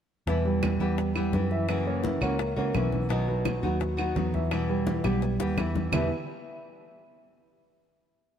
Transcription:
0.27 picked electric bass E2, nylon-string guitar B2 E3 G3 B3 E4, grand piano E3 E4 E5, high bongo
0.45 grand piano G3 G4 B4, high conga
0.63 high bongo, high conga, claves
0.80 picked electric bass E2, nylon-string guitar E3 G3 B3 E4, grand piano G3 G4 B4, high bongo
0.98 muted nylon-string guitar stroke, high bongo, high conga
1.15 nylon-string guitar E3 G3 B3 E4, grand piano G3 G4 B4, high bongo, high conga, claves
1.33 picked electric bass F#2, nylon-string guitar E3 B3 E4, high bongo, low bongo, high conga
1.51 grand piano E3 E4 E5, high bongo
1.68 nylon-string guitar C#3 E3 A#3 C#4 F#4, high bongo, high conga, claves
1.86 grand piano A#3 A#4 C#5, high conga
2.04 grand piano E3 E4 E5, high bongo, high conga
2.21 picked electric bass C#2, nylon-string guitar E3 A#3 C#4 F#4, grand piano A#3 A#4 C#5, high bongo, high conga, claves
2.39 muted nylon-string guitar stroke, high bongo, high conga
2.56 picked electric bass C#2, nylon-string guitar E3 A#3 C#4 F#4, grand piano A#3 A#4 C#5, high bongo, high conga
2.73 picked electric bass B1, nylon-string guitar E3 A#3 C#4 F#4, grand piano E3 E4 E5, high bongo, low bongo, high conga, claves
2.92 high bongo, high conga
3.09 nylon-string guitar B2 F#3 B3 D#4 F#4, grand piano D#3 D#4 D#5, high bongo, high conga
3.28 grand piano F#3 F#4 B4, high conga
3.45 high bongo, high conga, claves
3.63 picked electric bass D#2, grand piano F#3 F#4 B4, nylon-string guitar F#3 B3 D#4 F#4, high bongo
3.80 muted nylon-string guitar stroke, high bongo, high conga
3.97 grand piano F#3 F#4 B4, nylon-string guitar F#3 B3 D#4 F#4, high bongo, high conga, claves
4.15 picked electric bass E2, nylon-string guitar F#3 B3 D#4 F#4, high bongo, low bongo, high conga
4.34 grand piano E3 E5, high bongo, high conga
4.51 nylon-string guitar B2 E3 G3 B3 E4, high bongo, claves
4.69 grand piano G3 G4 B4, high conga
4.87 grand piano E3 E4 E5, high bongo, high conga
5.04 picked electric bass B1, nylon-string guitar E3 G3 B3 E4, grand piano G3 G4 B4, high bongo, high conga, claves
5.22 muted nylon-string guitar stroke, high bongo, high conga
5.39 picked electric bass D#2, nylon-string guitar E3 G3 B3 E4, grand piano G3 G4 B4, high bongo
5.57 picked electric bass E2, nylon-string guitar E3 G3 B3 E4, grand piano E3 E4 E5, low bongo, high conga, claves
5.75 low bongo, high conga
5.92 nylon-string guitar E2 B2 E3 G3 B3 E4, picked electric bass E2, grand piano E3 B3 E4 G4 B4 E5, low bongo, low conga, claves

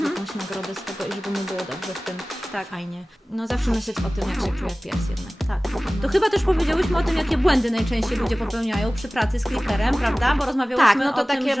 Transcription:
0.06 snare, closed hi-hat
0.17 kick, snare, closed hi-hat
0.30 snare
0.41 snare, open hi-hat
0.53 snare, closed hi-hat
0.64 kick, snare, closed hi-hat
0.77 snare
0.88 snare, open hi-hat
1.01 snare, closed hi-hat
1.12 kick, snare, closed hi-hat
1.25 snare
1.36 snare, open hi-hat
1.49 snare, closed hi-hat
1.60 kick, snare, closed hi-hat
1.73 snare
1.83 snare, open hi-hat
1.96 snare, closed hi-hat
2.07 kick, snare, closed hi-hat
2.20 snare
2.31 snare, open hi-hat
2.44 snare, closed hi-hat
3.50 wobble bass G1, kick, closed hi-hat, crash
3.74 open hi-hat
3.87 closed hi-hat
3.98 kick, snare, closed hi-hat
4.22 wobble bass G1, open hi-hat
4.34 closed hi-hat
4.45 kick, cross-stick, closed hi-hat
4.69 open hi-hat
4.82 closed hi-hat
4.93 kick, snare, closed hi-hat
5.17 open hi-hat
5.30 closed hi-hat
5.41 kick, closed hi-hat
5.65 wobble bass G1, cross-stick, open hi-hat
5.77 closed hi-hat
5.88 kick, snare, closed hi-hat
6.12 open hi-hat
6.25 closed hi-hat
6.36 wobble bass G1, kick, closed hi-hat
6.60 open hi-hat
6.73 wobble bass G1, closed hi-hat
6.83 wobble bass G1, kick, snare, closed hi-hat
6.96 cross-stick, snare
7.07 open hi-hat
7.20 closed hi-hat
7.31 wobble bass G1, kick, closed hi-hat
7.55 open hi-hat
7.68 closed hi-hat
7.79 kick, snare, closed hi-hat
8.03 wobble bass G1, open hi-hat
8.16 closed hi-hat
8.26 kick, cross-stick, closed hi-hat
8.50 open hi-hat
8.63 closed hi-hat
8.74 kick, snare, closed hi-hat
8.98 open hi-hat
9.11 closed hi-hat
9.22 kick, closed hi-hat
9.45 wobble bass G1, cross-stick, open hi-hat
9.58 closed hi-hat
9.69 wobble bass G1, kick, snare, closed hi-hat
9.93 wobble bass A#1, open hi-hat
10.06 closed hi-hat
10.17 wobble bass F1, kick, closed hi-hat
10.41 open hi-hat

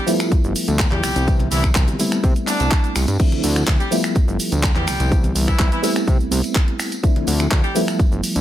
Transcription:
0.07 reed electric piano F3 G3 A3 B3 E4, open hi-hat, tambourine, shaker
0.20 finger snap, closed hi-hat, tambourine, shaker
0.32 analog synth bass G1, kick, closed hi-hat, tambourine, shaker
0.44 analog synth bass G1, shaker
0.56 open hi-hat, tambourine, shaker
0.68 analog synth bass D2, closed hi-hat, tambourine, shaker
0.79 kick, clap, closed hi-hat, shaker
0.91 analog synth bass E2, horn section G3 G4, clap, closed hi-hat, high conga
1.03 analog synth bass C2, finger snap, open hi-hat, tambourine, shaker
1.16 analog synth bass C2, closed hi-hat, tambourine, shaker
1.27 reed electric piano E3 G3 B3 C4 E4, kick, closed hi-hat, tambourine, shaker
1.40 closed hi-hat, high conga
1.51 analog synth bass C2, horn section E3 E4, open hi-hat, tambourine, shaker
1.64 finger snap, kick, closed hi-hat, tambourine, shaker
1.75 analog synth bass C2, kick, clap, closed hi-hat, tambourine, shaker
1.88 closed hi-hat, high conga, shaker
1.99 reed electric piano G3 A3 B3 C4 E4, open hi-hat, tambourine, shaker
2.12 finger snap, closed hi-hat, tambourine, shaker
2.24 analog synth bass C3, kick, closed hi-hat, tambourine, shaker
2.36 closed hi-hat, shaker
2.47 horn section D3 D4, clap, open hi-hat, tambourine, shaker
2.60 analog synth bass C2, closed hi-hat, tambourine, shaker
2.71 kick, clap, closed hi-hat, shaker
2.84 closed hi-hat, shaker
2.96 analog synth bass C2, finger snap, open hi-hat, tambourine, shaker
3.08 analog synth bass G2, closed hi-hat, tambourine, shaker
3.19 reed electric piano F3 A3 C4 D4 E4, kick, closed hi-hat, crash, tambourine, shaker
3.32 closed hi-hat, high conga
3.43 analog synth bass D2, open hi-hat, tambourine, shaker
3.56 finger snap, closed hi-hat, tambourine, shaker
3.67 analog synth bass D2, kick, clap, closed hi-hat, shaker
3.80 horn section G3 G4, closed hi-hat, shaker
3.91 reed electric piano F3 G3 A3 B3 E4, open hi-hat, tambourine, shaker
4.04 finger snap, closed hi-hat, tambourine, shaker
4.15 analog synth bass G1, kick, closed hi-hat, tambourine, shaker
4.28 analog synth bass G1, shaker
4.39 open hi-hat, tambourine, shaker
4.52 analog synth bass D2, closed hi-hat, tambourine, shaker
4.63 kick, clap, closed hi-hat, shaker
4.75 analog synth bass E2, horn section G3 G4, clap, closed hi-hat, high conga
4.87 analog synth bass C2, finger snap, open hi-hat, tambourine, shaker
5.00 analog synth bass C2, closed hi-hat, tambourine, shaker
5.11 reed electric piano E3 G3 B3 C4 E4, kick, closed hi-hat, tambourine, shaker
5.24 closed hi-hat, high conga, shaker
5.35 analog synth bass C2, open hi-hat, tambourine, shaker
5.48 horn section E3 E4, finger snap, kick, closed hi-hat, tambourine, shaker
5.59 analog synth bass C2, kick, clap, closed hi-hat, shaker
5.72 horn section E3 E4, closed hi-hat, shaker
5.82 horn section E3 E4, reed electric piano G3 A3 B3 C4 E4, open hi-hat, tambourine, shaker
5.96 finger snap, closed hi-hat, tambourine, shaker
6.08 analog synth bass C3, kick, closed hi-hat, tambourine, shaker
6.20 analog synth bass C2, shaker
6.31 analog synth bass C2, open hi-hat, tambourine, shaker
6.43 closed hi-hat, tambourine, shaker
6.55 kick, clap, closed hi-hat, shaker
6.68 closed hi-hat
6.80 finger snap, open hi-hat, tambourine, shaker
6.92 closed hi-hat, tambourine, shaker
7.03 reed electric piano F3 A3 C4 D4 E4, kick, closed hi-hat, tambourine, shaker
7.16 closed hi-hat, high conga
7.27 analog synth bass D2, open hi-hat, tambourine, shaker
7.40 finger snap, closed hi-hat, tambourine, shaker
7.51 analog synth bass D2, kick, clap, closed hi-hat, shaker
7.64 horn section G3 G4, closed hi-hat, shaker
7.75 reed electric piano F3 G3 A3 B3 E4, open hi-hat, tambourine, shaker
7.88 finger snap, closed hi-hat, tambourine, shaker
7.99 analog synth bass G1, kick, closed hi-hat, shaker
8.12 analog synth bass G1, shaker
8.24 open hi-hat, tambourine, shaker
8.35 analog synth bass D2, closed hi-hat, tambourine, shaker

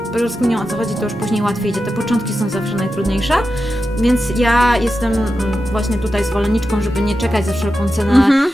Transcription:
Already playing: ambient pad D#2 C#3 F#3 G#3 F5, fm electric piano D#3 A#3 C#4 F4 F#4 G#4, grand piano A#4
0.05 shaker
0.18 shaker
0.31 shaker
0.42 fm electric piano D#3 A#3 C#4 F4 F#4 G#4, grand piano F#4, shaker
0.57 shaker
0.70 grand piano C#5, shaker
0.84 shaker
0.93 fm electric piano A#2 C4 C#4, ambient pad D#4 C5, shaker
0.97 fm electric piano D#4 F4 G#4
1.09 shaker
1.22 grand piano G#4, shaker
1.36 shaker
1.48 shaker
1.74 grand piano B4, shaker
1.89 shaker
2.00 grand piano A#4, shaker
2.14 shaker
2.27 shaker
2.40 shaker
2.52 grand piano F4, shaker
2.66 shaker
2.77 fm electric piano A#2 C4 C#4 D#4 F4 A#4, grand piano C#5, shaker
2.92 shaker
3.01 sub bass G#1, ambient pad G#3 B3 F#4, fm electric piano B3 C#4 D#4, shaker
3.07 fm electric piano F#4 B4
3.18 shaker
3.31 grand piano B4, shaker
3.44 shaker
3.57 shaker
3.70 shaker
3.83 shaker
3.97 shaker
4.09 grand piano B4, shaker
4.23 shaker
4.36 shaker
4.49 shaker
4.61 grand piano F#4, shaker
4.75 shaker
4.87 grand piano C#5, shaker
5.01 shaker
5.10 sub bass B1, ambient pad D3 A3 E4 C#5, fm electric piano C#4 D4 E4, shaker
5.16 fm electric piano F#4 A4
5.27 shaker
5.39 grand piano B4, shaker
5.53 cross-stick, shaker
5.66 shaker
5.79 shaker
5.92 shaker
6.06 shaker
6.17 grand piano B4, shaker
6.31 cross-stick, shaker
6.44 cross-stick, shaker
6.58 shaker
6.69 grand piano A4, shaker
6.83 shaker
6.96 grand piano A#4, shaker
7.10 shaker
7.19 sub bass D#2, ambient pad C#3 F#3 G#3 F5, fm electric piano A#3 C#4 F4, shaker
7.24 fm electric piano F#4 G#4
7.35 shaker
7.48 grand piano D#5, shaker
7.62 cross-stick, shaker
7.74 grand piano C#5, shaker
7.87 shaker
8.00 grand piano B4, shaker
8.15 shaker

